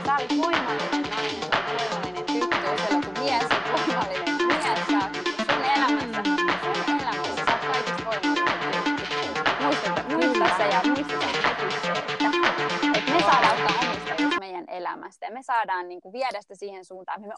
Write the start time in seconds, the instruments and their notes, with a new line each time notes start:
0.05 acid bass D3, kick, closed hi-hat, shaker
0.18 acid bass D3, snare, shaker
0.29 acid bass D4, closed hi-hat, open hi-hat
0.43 acid bass F4, closed hi-hat, shaker
0.54 acid bass D3, kick, snare, clap, closed hi-hat, shaker
0.67 acid bass D3, snare, shaker
0.79 acid bass F3, closed hi-hat, open hi-hat
0.92 acid bass D4, snare, closed hi-hat, shaker
1.04 acid bass D3, kick, snare, closed hi-hat, shaker
1.11 snare, closed hi-hat
1.17 acid bass D3, snare, closed hi-hat, open hi-hat, shaker
1.23 snare, closed hi-hat
1.29 acid bass D2, closed hi-hat, open hi-hat
1.42 acid bass D#3, closed hi-hat, shaker
1.53 acid bass C3, kick, snare, clap, closed hi-hat, shaker
1.67 acid bass D3, snare, shaker
1.79 acid bass D3, closed hi-hat, open hi-hat
1.92 acid bass F3, closed hi-hat, shaker
2.03 acid bass D3, kick, closed hi-hat, shaker
2.16 acid bass D3, shaker
2.27 acid bass D4, closed hi-hat, open hi-hat
2.41 acid bass F4, closed hi-hat, shaker
2.53 acid bass D3, kick, snare, clap, closed hi-hat, shaker
2.66 acid bass D3, shaker
2.78 acid bass F3, closed hi-hat, open hi-hat
2.91 acid bass D4, closed hi-hat, shaker
3.02 acid bass D3, kick, closed hi-hat, shaker
3.15 acid bass D3, open hi-hat, shaker
3.27 acid bass D2, closed hi-hat, open hi-hat
3.40 acid bass D#3, closed hi-hat, shaker
3.52 acid bass C3, kick, snare, clap, closed hi-hat, shaker
3.65 acid bass D3, shaker
3.77 acid bass D3, closed hi-hat, open hi-hat
3.89 acid bass F3, closed hi-hat, shaker
4.01 acid bass D3, kick, closed hi-hat, shaker
4.13 acid bass D3, snare, shaker
4.27 acid bass D4, closed hi-hat, open hi-hat
4.39 acid bass F4, closed hi-hat, shaker
4.51 acid bass D3, kick, snare, clap, closed hi-hat, shaker
4.64 acid bass D3, snare, shaker
4.76 acid bass F3, closed hi-hat, open hi-hat
4.89 acid bass D4, snare, closed hi-hat, shaker
5.00 acid bass D3, kick, closed hi-hat, shaker
5.14 acid bass D3, open hi-hat, shaker
5.26 acid bass F4, closed hi-hat, open hi-hat
5.39 acid bass A3, closed hi-hat, shaker
5.50 acid bass D3, kick, snare, clap, closed hi-hat, shaker
5.64 acid bass D3, snare, shaker
5.75 acid bass D4, closed hi-hat, open hi-hat
5.88 acid bass D4, closed hi-hat, shaker
6.00 acid bass D3, kick, closed hi-hat, shaker
6.13 acid bass D3, shaker
6.25 acid bass D4, closed hi-hat, open hi-hat
6.38 acid bass F4, closed hi-hat, shaker
6.50 acid bass D3, kick, snare, clap, closed hi-hat, shaker
6.63 acid bass D3, shaker
6.74 acid bass F3, closed hi-hat, open hi-hat
6.87 acid bass D4, closed hi-hat, shaker
6.99 acid bass D3, kick, closed hi-hat, shaker
7.12 acid bass D3, open hi-hat, shaker
7.24 acid bass D2, closed hi-hat, open hi-hat
7.37 acid bass D#3, closed hi-hat, shaker
7.49 acid bass C3, kick, snare, clap, closed hi-hat, shaker
7.61 acid bass D3, shaker
7.74 acid bass D3, closed hi-hat, open hi-hat
7.87 acid bass F3, closed hi-hat, shaker
7.98 acid bass D3, kick, closed hi-hat, shaker
8.11 acid bass D3, snare, shaker
8.23 acid bass D4, closed hi-hat, open hi-hat
8.36 acid bass F4, closed hi-hat, shaker
8.48 acid bass D3, kick, snare, clap, closed hi-hat, shaker
8.61 acid bass D3, snare, shaker
8.73 acid bass F3, closed hi-hat, open hi-hat
8.85 acid bass D4, snare, closed hi-hat, shaker
8.97 acid bass D3, kick, snare, closed hi-hat, shaker
9.03 snare, closed hi-hat
9.11 acid bass D3, snare, closed hi-hat, open hi-hat, shaker
9.16 snare, closed hi-hat
9.22 acid bass D2, closed hi-hat, open hi-hat
9.35 acid bass D#3, closed hi-hat, shaker
9.47 acid bass C3, kick, snare, clap, closed hi-hat, shaker
9.60 acid bass D3, snare, shaker
9.72 acid bass D3, closed hi-hat, open hi-hat
9.84 acid bass F3, closed hi-hat, shaker
9.96 acid bass D3, kick, closed hi-hat, shaker
10.10 acid bass D3, shaker
10.21 acid bass D4, closed hi-hat, open hi-hat
10.35 acid bass F4, closed hi-hat, shaker
10.46 acid bass D3, kick, snare, clap, closed hi-hat, shaker
10.59 acid bass D3, shaker
10.71 acid bass F3, closed hi-hat, open hi-hat
10.84 acid bass D4, closed hi-hat, shaker
10.96 acid bass D3, kick, closed hi-hat, shaker
11.09 acid bass D3, open hi-hat, shaker
11.20 acid bass D2, snare, closed hi-hat, open hi-hat
11.27 snare, closed hi-hat
11.34 acid bass D#3, snare, closed hi-hat, shaker
11.40 snare, closed hi-hat
11.46 acid bass C3, kick, snare, clap, closed hi-hat, shaker
11.59 acid bass D3, shaker
11.70 acid bass D3, closed hi-hat, open hi-hat
11.83 acid bass F3, closed hi-hat, shaker
11.95 acid bass D3, closed hi-hat, shaker
12.08 acid bass D3, snare, shaker
12.20 acid bass D4, closed hi-hat, open hi-hat
12.32 acid bass F4, closed hi-hat, shaker
12.45 acid bass D3, snare, clap, closed hi-hat, shaker
12.58 acid bass D3, snare, shaker
12.69 acid bass F3, closed hi-hat, open hi-hat
12.82 acid bass D4, snare, closed hi-hat, shaker
12.94 acid bass D3, snare, closed hi-hat, shaker
13.07 acid bass D3, snare, open hi-hat, shaker
13.19 acid bass D2, snare, closed hi-hat, open hi-hat
13.32 acid bass D#3, snare, closed hi-hat, shaker
13.44 acid bass C3, snare, clap, closed hi-hat, shaker
13.57 acid bass D3, snare, shaker
13.69 snare, closed hi-hat, open hi-hat
13.81 acid bass F3, snare, closed hi-hat, shaker
13.93 acid bass D3, kick, closed hi-hat, shaker
14.06 acid bass D3, shaker
14.18 acid bass D4, closed hi-hat, open hi-hat
14.31 acid bass F4, closed hi-hat, shaker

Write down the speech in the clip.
Sä olet voimallinen nainen, sä olet voimallinen tyttö, jos siellä on joku mies, sä oot voimallinen mies, sä oot niinku sun elämässä, Mm. sun elämässä, sä oot kaikista voimallisin tyyppi. Muisteta, muista se ja muistetaan mekin se, että, että me Wow. saadaan ottaa omistajuus meidän elämästä ja me saadaan niinku viedä sitä siihen suuntaan, mihin me